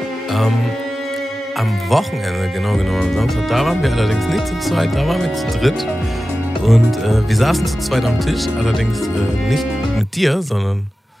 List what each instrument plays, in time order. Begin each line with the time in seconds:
Already playing: string quartet C#3 G#3 C4 F4, felt piano C4 F4 G#4, cello C4, riser
0.01 synth arpeggio sound D#4, kick, closed hi-hat
0.28 felt piano C4, closed hi-hat
0.42 synth arpeggio sound D#5, closed hi-hat
0.57 cello C#4
1.58 cello F#4
1.66 cello F4
1.91 cello C4
2.74 double bass section D#2, string quartet C#3 F#4 A#4 D#5, cello C#4, synth arpeggio sound D#4, kick, closed hi-hat, sub drop
2.88 synth arpeggio sound F#4
3.01 felt piano C#4, closed hi-hat
3.16 synth arpeggio sound D#4, closed hi-hat
3.29 felt piano D#4, cello D#4, kick, cross-stick, closed hi-hat
3.43 synth arpeggio sound D#4
3.56 felt piano F#4, closed hi-hat
3.69 double bass section F2, synth arpeggio sound D#5, closed hi-hat
3.83 cello D#4, synth arpeggio sound F#4, felt piano A#4, kick, closed hi-hat
3.98 synth arpeggio sound F#4
4.10 felt piano F#4, closed hi-hat
4.25 closed hi-hat
4.38 synth arpeggio sound D#5, kick, cross-stick, closed hi-hat
4.65 double bass section G#2, felt piano C#4, synth arpeggio sound D#4, closed hi-hat
4.79 synth arpeggio sound D#4, closed hi-hat
4.92 cello C#4, felt piano D#4, synth arpeggio sound D#4, string quartet C#5, kick, closed hi-hat
5.07 synth arpeggio sound F#4
5.20 double bass section D#2, felt piano F#4, closed hi-hat
5.34 synth arpeggio sound D#4, closed hi-hat
5.47 felt piano A#4, kick, cross-stick, closed hi-hat
5.61 synth arpeggio sound D#4
5.74 cello A#3, felt piano F#4, closed hi-hat
5.88 double bass section F2, synth arpeggio sound D#5, closed hi-hat
6.02 synth arpeggio sound F#4, kick, closed hi-hat
6.15 synth arpeggio sound F#4
6.29 felt piano C#4, closed hi-hat
6.43 closed hi-hat
6.55 felt piano D#4, synth arpeggio sound D#5, kick, cross-stick, closed hi-hat
6.83 synth arpeggio sound D#4, felt piano F#4, closed hi-hat
6.96 synth arpeggio sound D#4, closed hi-hat
7.11 double bass section C#2, synth arpeggio sound D#4, felt piano G#4, string quartet G#4 C5 F5, kick, closed hi-hat
7.24 synth arpeggio sound F4
7.38 cello G#3, felt piano F4, closed hi-hat
7.51 synth arpeggio sound D#4, closed hi-hat
7.65 kick, cross-stick, closed hi-hat
7.78 synth arpeggio sound D#4
7.93 felt piano C4, closed hi-hat
8.05 double bass section D#2, synth arpeggio sound D#5, closed hi-hat
8.19 cello G#3, felt piano C#4, synth arpeggio sound F4, kick, closed hi-hat
8.33 synth arpeggio sound F4
8.47 felt piano F4, closed hi-hat
8.61 closed hi-hat
8.74 felt piano G#4, synth arpeggio sound D#5, kick, cross-stick, closed hi-hat
9.01 double bass section F2, synth arpeggio sound D#4, felt piano F4, closed hi-hat
9.15 synth arpeggio sound D#4, closed hi-hat
9.28 cello C4, synth arpeggio sound D#4, string quartet C5, kick, closed hi-hat
9.43 synth arpeggio sound F4
9.56 double bass section C#2, felt piano C4, closed hi-hat
9.70 synth arpeggio sound D#4, closed hi-hat
9.83 felt piano C#4, cello C#4, kick, cross-stick, closed hi-hat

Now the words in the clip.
Ähm, am Wochenende, genau genommen am Samstag, da waren wir allerdings nicht zu zweit, da waren wir zu dritt. Und äh, wir saßen zu zweit am Tisch, allerdings äh, nicht mit dir, sondern